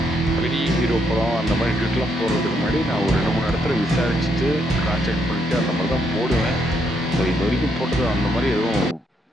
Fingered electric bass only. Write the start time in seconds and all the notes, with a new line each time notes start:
Already playing: E1
0.67 B1
1.48 B1
2.28 D2
3.09 E1
3.90 B1
4.70 B1
5.51 D2
6.31 E1
7.13 B1
7.93 B1
8.74 D2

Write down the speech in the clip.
பெரிய ஹீரோ படம் அந்த மாதிரி ட்வீட்லாம் போடுறதுக்கு முன்னாடி நான் ஒரு ரெண்டு மூணு இடத்துல விசாரிச்சுட்டு கிராஸ் செக் பண்ணிட்டு அந்த மாதிரி தான் போடுவேன். ஸோ இது வரைக்கும் போட்டது அந்த மாதிரி எதுவும்